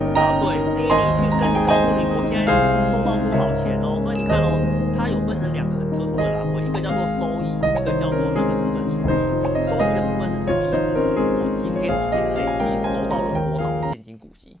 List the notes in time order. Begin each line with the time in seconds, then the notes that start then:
Already playing: G1 G2 A#3 C#4 D#4 C#5 D#5 G5
0.04 A#4
0.15 D#4 D#5 G5 A#5
0.30 C#4
0.43 D#4
0.54 A#4
0.66 D#4
0.79 A#3
0.90 G#1 D#5 G#5 C6
1.05 D#2
1.18 G#3
1.32 C4 A#5
1.43 D#4 G#5
1.55 G#4 G5
1.69 D#4 C5 D#5 G#5
1.82 C4
1.97 D#4
2.10 G#4
2.23 D#4
2.35 G#3
2.47 C2 G#4 C5 F5
2.62 C3
2.75 G#3
2.90 C4
3.05 D#4
3.19 C4
3.32 C#2 A#4 C#5 E5
3.50 G#2
3.65 G#3
3.81 A#3
3.97 C#4
4.15 G#4
4.27 D#1 D#2 D#5
4.31 G#4 C5
4.48 D#3
4.63 G#3
4.81 D#3
4.97 C4
5.12 G#3
5.28 D#2
5.42 A#2
5.58 G3
5.75 A#3
5.92 D#4
6.06 A#3
6.14 G#1
6.18 G#4 D#5
6.44 D#3
6.66 C4
6.89 G#3 G#4 F5
7.17 C4
7.40 D#3
7.60 C2 D#5
7.75 C#5
7.86 D#3 D#4 C5
8.12 C4 C#4 A#4
8.36 G#3 C4 G#4
8.62 C4
8.86 D#3
9.04 F1
9.08 D#4 C5
9.32 F3
9.43 C#5
9.55 C4 D#5
9.67 F5
9.80 G#3 G#4 D#5
10.02 C4
10.27 F3
10.48 G#1 F4 C#5
10.72 F3 D#4 C5
10.95 C4 C#4 A#4
11.17 G#3 C4 G#4
11.43 C4
11.65 F3
11.76 C#5
11.89 A#1 G#4 F5
12.12 F3 G4 D#5
12.36 C#4 F5
12.47 G#5
12.60 G#3 A#4 G5
12.84 C#4 C5 G#5
13.11 F3 C#5 A#5
13.30 D#2
13.35 A#4 G5
13.58 F3 G#4 F5
13.83 C#4 A#5